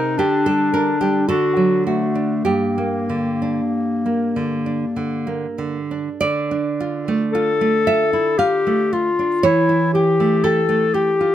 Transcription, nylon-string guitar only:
0.00 0.17 C3 medium
0.00 0.20 D#4 soft
0.00 0.19 A#4 medium
0.19 1.25 D3 soft
0.19 0.46 G4 medium
0.46 0.90 G3 soft
0.46 0.73 A4 medium
0.74 1.18 D4 soft
0.74 1.00 A#4 medium
1.01 1.29 G3 soft
1.01 1.28 G4 medium
1.28 2.42 D3 soft
1.28 2.41 A4 medium
1.57 2.02 F#3 soft
1.87 2.33 F#4 soft
2.15 2.45 D4 soft
2.45 6.16 G2 soft
2.45 4.91 G4 medium
2.78 3.28 A#3 soft
3.09 3.60 D3 soft
3.42 4.42 D4 soft
4.06 4.54 A#3 soft
4.36 4.84 D3 soft
4.66 5.14 D4 soft
4.96 5.45 D3 soft
5.27 5.77 A#3 soft
5.58 6.08 D3 soft
5.91 6.21 D4 soft
6.21 9.42 D3 medium
6.21 7.82 D5 medium
6.51 6.96 D4 soft
6.80 7.24 F4 soft
7.08 7.50 A3 soft
7.35 7.76 F4 soft
7.61 8.02 A3 soft
7.87 8.29 F4 soft
7.87 8.13 E5 medium
8.13 8.38 E4 soft
8.39 8.82 F4 soft
8.39 9.40 F5 medium
8.67 9.09 A3 soft
8.93 9.34 F4 soft
9.19 9.45 D4 soft
9.43 11.34 E3 medium
9.43 10.40 C#5 medium
9.69 10.09 E4 soft
9.95 10.34 G4 soft
10.20 10.60 A3 soft
10.44 10.84 G4 soft
10.44 11.34 A4 medium
10.69 11.10 A3 soft
10.94 11.34 G4 soft
11.21 11.34 F4 soft

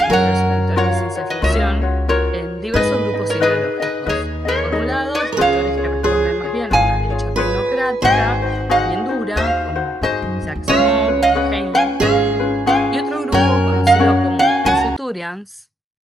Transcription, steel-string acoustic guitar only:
0.10 2.70 A#4 medium
2.74 5.41 B4 medium
5.32 5.37 A#4 medium
5.37 6.00 G#4 medium
6.04 7.33 G#4 medium
7.36 8.02 B4 medium
8.02 10.37 C5 medium
10.68 12.04 C#5 medium
12.00 13.36 G#4 loud
13.32 14.96 A#4 medium

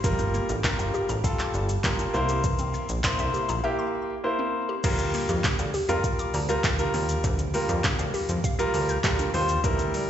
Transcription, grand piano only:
0.04 0.52 G3 medium
0.04 0.53 F4 medium
0.04 0.53 A#4 loud
0.64 1.12 G3 medium
0.64 1.13 F4 medium
0.64 1.13 A#4 loud
1.24 1.72 G3 medium
1.24 1.72 F4 medium
1.24 1.73 A4 medium
1.84 2.14 G3 medium
1.84 2.14 F4 medium
1.84 2.14 A#4 medium
2.14 2.87 A#3 medium
2.14 2.87 E4 medium
2.14 2.87 C5 loud
3.04 3.52 A#3 medium
3.04 3.53 E4 medium
3.04 3.53 C5 loud
3.64 4.12 A#3 medium
3.64 4.13 E4 medium
3.64 4.13 G4 medium
4.24 4.72 A#3 medium
4.24 4.72 E4 medium
4.24 4.73 C5 medium
4.84 5.69 G3 loud
4.84 5.69 F4 medium
4.84 5.69 A#4 loud
5.89 6.37 G3 loud
5.89 6.38 F4 medium
5.89 6.38 A#4 loud
6.49 6.73 G3 medium
6.49 6.73 F4 medium
6.49 6.73 A#4 loud
6.79 7.40 G3 medium
6.79 7.40 F4 medium
6.79 7.40 A#4 loud
7.54 8.39 G3 medium
7.54 8.39 F4 medium
7.54 8.39 A#4 medium
8.59 8.95 G3 loud
8.59 8.95 F4 medium
8.59 8.96 A#4 loud
9.04 9.28 G3 medium
9.04 9.28 F4 medium
9.04 9.28 A#4 loud
9.34 9.58 G3 medium
9.34 9.58 F4 medium
9.34 9.58 C5 loud
9.64 10.09 G3 loud
9.64 10.09 E4 medium
9.64 10.09 A#4 loud

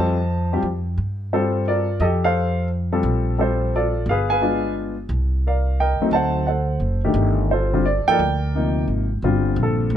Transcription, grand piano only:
0.00 0.16 G3 medium
0.00 0.16 C4 medium
0.00 0.16 F4 medium
0.00 0.16 A4 medium
0.00 0.60 C5 medium
0.00 0.60 D#5 medium
0.00 0.60 A5 loud
0.53 0.64 G3 medium
0.53 0.63 C4 medium
0.53 0.64 F4 medium
0.53 0.64 G4 medium
1.33 1.85 G3 medium
1.33 1.85 C4 medium
1.33 1.67 F4 medium
1.33 1.85 A4 medium
1.33 1.65 C5 medium
1.68 1.99 F4 medium
1.68 1.99 A#4 medium
1.68 2.03 D5 medium
2.00 2.54 G4 medium
2.00 2.23 A4 medium
2.00 2.06 D#5 medium
2.24 2.67 A4 medium
2.24 2.67 C5 medium
2.24 2.67 F5 medium
2.92 3.36 G3 medium
2.92 3.36 C4 medium
2.92 3.36 F4 medium
2.92 3.36 A4 medium
3.39 3.90 G3 medium
3.39 3.90 C4 medium
3.39 3.74 F4 medium
3.39 3.74 A4 medium
3.39 3.75 C5 medium
3.75 4.06 F4 medium
3.75 4.06 A4 medium
3.75 4.09 D5 medium
4.09 4.61 G#4 medium
4.09 4.30 B4 medium
4.09 4.29 F5 medium
4.30 4.74 B4 medium
4.30 4.73 F5 medium
4.30 4.73 G#5 medium
4.41 4.93 G#3 medium
4.41 4.93 B3 medium
4.41 4.94 D4 medium
4.41 4.94 F4 medium
5.47 5.79 A#4 soft
5.47 5.98 D5 medium
5.47 5.81 F5 medium
5.80 6.12 A#4 medium
5.80 6.11 D#5 medium
5.80 6.15 G5 medium
6.02 6.45 F#3 medium
6.02 6.45 A3 medium
6.02 6.45 C4 medium
6.02 6.45 D#4 medium
6.13 6.47 C5 medium
6.13 6.45 F#5 medium
6.13 6.48 A5 medium
6.47 7.01 A4 soft
6.47 7.00 C5 soft
6.47 6.79 F#5 medium
7.04 7.48 D#3 medium
7.04 7.48 A3 medium
7.04 7.48 D4 medium
7.04 7.48 G4 medium
7.51 7.72 F4 medium
7.51 8.04 A4 medium
7.51 7.86 C5 medium
7.73 7.84 D3 medium
7.73 7.84 G3 medium
7.73 7.84 C4 medium
7.73 7.84 F4 medium
7.86 8.08 D5 medium
8.08 8.18 F3 medium
8.08 8.18 A#3 medium
8.08 8.18 D#4 medium
8.08 8.19 A4 medium
8.08 8.86 D5 medium
8.08 8.84 G5 loud
8.12 8.86 A#4 medium
8.55 9.06 C3 medium
8.55 9.06 F3 soft
8.55 9.07 A#3 medium
8.55 9.07 D#4 medium
9.24 9.96 D3 medium
9.24 9.96 G3 medium
9.24 9.96 C4 medium
9.24 9.96 F4 medium
9.63 9.92 A4 medium

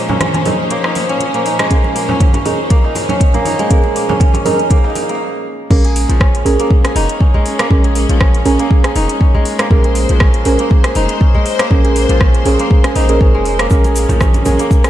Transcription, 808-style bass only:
5.71 6.05 A#1 loud
6.09 6.42 A#1 loud
6.46 6.57 A#1 medium
6.96 7.07 F1 loud
7.34 7.44 A#1 medium
7.71 8.05 A#1 loud
8.09 8.42 A#1 loud
8.46 8.57 A#1 medium
8.96 9.07 F1 medium
9.34 9.44 A#1 medium
9.71 10.05 A#1 loud
10.10 10.43 A#1 loud
10.46 10.57 A#1 medium
10.96 11.07 F1 loud
11.34 11.44 A#1 medium
11.71 12.06 A#1 loud
12.09 12.42 A#1 loud
12.45 12.57 A#1 medium
12.96 13.36 A#1 loud
13.34 13.67 F1 medium
13.71 14.05 A#1 loud
14.09 14.42 A#1 loud
14.46 14.57 A#1 medium

